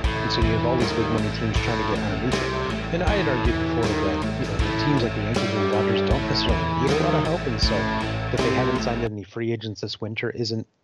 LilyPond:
<<
  \new Staff \with { instrumentName = "Tonewheel organ" } { \time 4/4 \key a \mixolydian \tempo 4 = 79 <a' cis'' e''>1 | <a' cis'' e''>1 | <a' cis'' e''>1 | }
  \new Staff \with { instrumentName = "Overdriven electric guitar" } { \clef bass \time 4/4 \key a \mixolydian a,8 e8 dis8 a,8 a,8 a,8 c8 a,8 | a,8 e8 dis8 a,8 a,8 a,8 g4 | a,8 e8 dis8 a,8 a,8 a,8 c8 a,8 | }
  \new Staff \with { instrumentName = "Fingered electric bass" } { \clef bass \time 4/4 \key a \mixolydian a,,8 e,8 dis,8 a,,8 a,,8 a,,8 c,8 a,,8 | a,,8 e,8 dis,8 a,,8 a,,8 a,,8 g,4 | a,,8 e,8 dis,8 a,,8 a,,8 a,,8 c,8 a,,8 | }
  \new DrumStaff \with { instrumentName = "Drums" } \drummode { \time 4/4 <cymc bd>8 <cymc bd>8 <cymc sn>8 cymc8 <cymc bd>8 cymc8 <cymc sn>8 cymc8 | <cymc bd>8 <cymc bd>8 <cymc sn>8 cymc16 sn16 <cymc bd>8 cymc8 <cymc sn>8 cymc8 | <cymc bd>8 <cymc bd>8 <cymc sn>8 cymc8 <cymc bd>8 cymc8 <cymc sn>8 cymc8 | }
>>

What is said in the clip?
and so you have all these big money teams trying to get underneath it. And I had argued before that you know the teams like the Yankees and the Dodgers don't necessarily need a lot of help, and so that they haven't signed any free agents this winter isn't